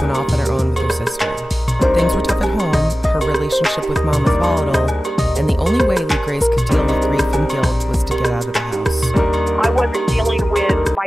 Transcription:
Already playing: 808-style bass D2, grand piano G3 A#3 D#4 A#4
0.15 kalimba G4 A#4, high agogo, shaker
0.28 808-style bass D2, mid tom, open hi-hat, shaker
0.46 kalimba G4 A#4, shaker
0.59 808-style bass D#2, shaker
0.76 kalimba G#4 C5, high agogo, shaker
0.90 kalimba A#4 D5, cross-stick, shaker
1.07 cross-stick, shaker
1.20 kalimba A#4 D#5, clap, high agogo, low woodblock, shaker
1.38 shaker
1.51 808-style bass A#1, open hi-hat, shaker
1.68 mid tom, high agogo, shaker
1.79 808-style bass C2, grand piano G3 C4 D4 D#4, soft synth lead C5, kick, shaker
1.84 grand piano A#4
1.98 kalimba C5 D#5, high agogo, shaker
2.12 kalimba G#4 C5, shaker
2.29 808-style bass A#1, soft synth lead D#5, cross-stick, shaker
2.43 kalimba G4 C5, low woodblock, shaker
2.59 high agogo, shaker
2.73 808-style bass A#1, soft synth lead D#5, kick, cross-stick, mid tom, open hi-hat, shaker
2.90 shaker
3.03 808-style bass C2, soft synth lead D#5, kick, shaker
3.21 kalimba G4 A#4, high agogo, shaker
3.34 kalimba G4 A#4, cross-stick, shaker
3.51 soft synth lead C5, shaker
3.65 soft synth lead D#5, cross-stick, clap, high agogo, low woodblock, shaker
3.82 kalimba D#4 G4, shaker
3.96 808-style bass D2, kalimba G4 A#4, soft synth lead D#5, cross-stick, shaker
4.13 mid tom, high agogo, shaker
4.24 808-style bass D#2, grand piano G3 A#3 D4 D#4, kalimba G4 A#4, soft synth lead D5, kick, shaker
4.29 grand piano A#4
4.43 high agogo, shaker
4.57 kalimba A#4 D5, shaker
4.74 808-style bass D2, kalimba G#4 C5, soft synth lead D#5, cross-stick, shaker
4.88 low woodblock, shaker
5.05 kalimba G4 A#4, high agogo, shaker
5.18 808-style bass D2, soft synth lead D#5, kick, mid tom, open hi-hat, shaker
5.35 kalimba G#4 C5, shaker
5.49 808-style bass D#2, kick, shaker
5.66 kalimba G4 A#4, high agogo, shaker
5.80 kalimba G4 A#4, soft synth lead C5, kick, cross-stick, shaker
5.96 cross-stick, shaker
6.10 kalimba A#4 D5, kick, clap, high agogo, low woodblock, shaker
6.28 shaker
6.41 808-style bass A#1, soft synth lead A#4, shaker
6.58 mid tom, high agogo, shaker
6.69 808-style bass C2, grand piano G3 C4 D4 D#4, kick, shaker
6.74 grand piano A#4
6.88 kalimba C5 D#5, high agogo, shaker
7.02 kalimba G#4 C5, shaker
7.19 808-style bass A#1, cross-stick, shaker
7.33 kalimba G4 C5, low woodblock, shaker
7.49 high agogo, shaker
7.63 808-style bass A#1, kick, cross-stick, mid tom, open hi-hat, shaker
7.80 shaker
7.94 808-style bass C2, kick, shaker
8.11 kalimba G4 A#4, high agogo, shaker
8.25 kalimba G4 A#4, cross-stick, shaker
8.41 shaker
8.55 cross-stick, clap, high agogo, low woodblock, shaker
8.72 kalimba D#4 G4, shaker
8.86 808-style bass D2, kalimba G4 A#4, cross-stick, shaker
9.03 mid tom, high agogo, shaker
9.14 808-style bass D#2, grand piano G3 A#3 D4 D#4, kalimba G4 A#4, kick, shaker
9.19 grand piano A#4
9.33 high agogo, shaker
9.47 kalimba A#4 D5, shaker
9.64 808-style bass D2, kalimba G4 A#4, cross-stick, shaker
9.78 low woodblock, shaker
9.94 kalimba D#4 G4, high agogo, shaker
10.08 808-style bass D2, kick, mid tom, open hi-hat, shaker
10.25 kalimba G4 A#4, shaker
10.38 kick, shaker
10.56 kalimba G#4 C5, high agogo, shaker
10.68 808-style bass D#2, grand piano G3 A#3 D4 D#4 A4, kalimba A#4 D5, kick, cross-stick, shaker
10.77 grand piano A#4
10.86 808-style bass C2, cross-stick, shaker

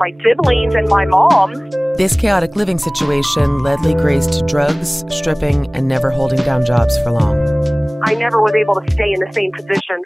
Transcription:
Already playing: tine electric piano D3 D4 F4 C5 E5
0.40 fingered electric bass D2, tine electric piano D3 D4, kick
0.45 tine electric piano F4 C5, soft synth lead A4, closed hi-hat, shaker
0.50 tine electric piano D5
0.57 tine electric piano E5
0.70 shaker
0.86 closed hi-hat, shaker
0.90 shaker
1.12 shaker
1.29 snare, clap, closed hi-hat, shaker
1.54 shaker
1.71 soft synth lead C5, shaker
1.97 shaker
2.12 kick, closed hi-hat, shaker
2.39 shaker
2.56 closed hi-hat, shaker
2.58 shaker
2.81 tine electric piano B5, shaker
2.97 tine electric piano C6, snare, closed hi-hat, shaker
3.02 clap
3.23 tine electric piano D6, shaker
3.39 fingered electric bass B1, tine electric piano C6, kick
3.44 shaker
3.66 tine electric piano A5, shaker
3.78 tine electric piano E3 D4
3.82 fingered electric bass E2, tine electric piano G4 B4, soft synth lead B4, closed hi-hat, shaker
3.88 tine electric piano E5
4.08 shaker
4.24 closed hi-hat, shaker
4.28 shaker
4.50 shaker
4.67 snare, clap, closed hi-hat, shaker
4.92 shaker
5.09 soft synth lead D5, shaker
5.35 shaker
5.50 kick, closed hi-hat, shaker
5.77 shaker
5.94 soft synth lead D5, closed hi-hat, shaker
5.96 shaker
6.20 shaker
6.36 snare, closed hi-hat, shaker
6.40 clap
6.61 shaker
6.77 fingered electric bass C2, kick
6.82 shaker
7.04 shaker
7.17 fingered electric bass D2, tine electric piano D3 D4, kick
7.21 tine electric piano F4 C5, soft synth lead C5, closed hi-hat, shaker
7.27 tine electric piano E5
7.46 shaker
7.62 closed hi-hat, shaker
7.66 shaker
7.88 shaker
8.06 snare, clap, closed hi-hat, shaker
8.31 shaker
8.47 soft synth lead D5, shaker
8.73 shaker
8.88 kick, closed hi-hat, shaker
9.15 shaker
9.32 closed hi-hat, shaker
9.34 shaker
9.58 shaker
9.73 tine electric piano A5, snare, closed hi-hat, shaker
9.78 clap

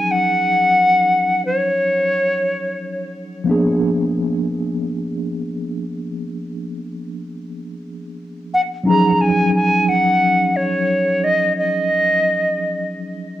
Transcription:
Already playing: tine electric piano F3 F#3 C#4 D#4 G#4, flute G#5
0.11 flute F#5
1.46 flute C#5
3.44 tine electric piano F3 A#3 B3
3.49 tine electric piano D4 G#4
8.54 flute F#5
8.83 tine electric piano F#3 C#4 D#4
8.88 tine electric piano F3 G#4, flute A#5
9.15 flute A#5
9.21 flute G#5
9.55 flute G#5
9.89 flute F#5
10.56 flute C#5
11.24 flute D#5
11.57 flute D#5

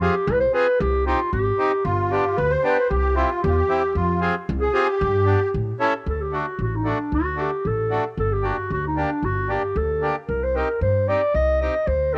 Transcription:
0.01 accordion C4 F4 G#4, clarinet G4
0.27 upright bass C2, clarinet B4
0.40 clarinet C5
0.53 accordion C4 F4 G#4, clarinet B4
0.80 upright bass C2, clarinet G4
1.06 accordion C4 D#4 G4, clarinet F4
1.33 upright bass G#1, clarinet G4
1.58 accordion C4 D#4 G4
1.85 upright bass G1, accordion F4, clarinet F4
2.11 accordion B3 D4 G4, clarinet G4
2.37 upright bass D2, accordion B4, clarinet B4
2.50 accordion C5, clarinet C5
2.64 accordion B3 D4 G4, clarinet B4
2.89 upright bass C2, accordion G4, clarinet G4
3.15 accordion C4 E4 F4 G4, clarinet F4
3.42 upright bass E2, accordion G4, clarinet G4
3.48 accordion F4
3.57 accordion G4
3.69 accordion C4 E4 G4
3.95 upright bass F2, accordion F4, clarinet F4
4.21 accordion C4 F4 G#4
4.49 upright bass C2
4.60 clarinet G#4, accordion G#4
4.73 accordion C4 F4 G4 G#4, clarinet G4
4.81 accordion G#4
4.88 accordion G4
5.01 upright bass G2
5.26 accordion B3 D4 G4
5.54 upright bass A2
5.80 accordion C#4 E4 A4
6.06 upright bass D2, clarinet A4
6.21 clarinet G4
6.32 accordion A3 D4 F#4, clarinet F#4
6.59 upright bass A1, clarinet F#4
6.76 clarinet D#4
6.84 accordion A3 D4 F#4, clarinet D4
7.12 upright bass D2, clarinet F#4
7.36 accordion A3 D4 F#4
7.41 clarinet G4
7.65 upright bass A1, clarinet A4
7.90 accordion A3 D4 F#4
8.17 upright bass G1, clarinet A4
8.32 clarinet G4
8.42 accordion A#3 D4 G4, clarinet F#4
8.70 upright bass D2, clarinet F#4
8.87 clarinet D#4
8.96 accordion A#3 D4 G4, clarinet D4
9.23 upright bass G1, clarinet F#4
9.49 accordion A#3 D4 G4, clarinet G4
9.76 upright bass D2, clarinet A4
10.02 accordion A#3 D4 G4
10.29 upright bass C2, clarinet A#4
10.43 clarinet C5
10.55 accordion C4 D#4 G4, clarinet A#4
10.81 upright bass G2, clarinet C5
11.08 accordion C4 D#4 G4, clarinet D5
11.34 upright bass C2, clarinet D#5
11.61 accordion C4 D#4 G4, clarinet D#5
11.87 upright bass D2, clarinet C5
12.13 accordion C4 D#4, clarinet A4

